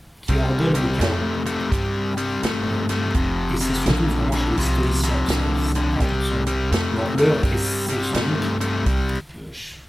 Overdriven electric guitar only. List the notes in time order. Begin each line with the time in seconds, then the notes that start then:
0.29 C3 G3
0.74 C3 G3
1.00 C3 A3
1.46 C3 A3
1.71 C3 G3
2.17 C3 G3
2.43 C3 A3
2.89 C3 A3
3.15 F2 C3
3.61 F2 C3
3.87 F2 D3
4.33 F2 D3
4.58 F2 C3
5.04 F2 C3
5.29 F2 D3
5.75 F2 D3
6.02 C3 G3
6.47 C3 G3
6.72 C3 A3
7.18 C3 A3
7.43 C3 G3
7.89 C3 G3
8.14 C3 A3
8.61 C3 A3
8.86 C3 G3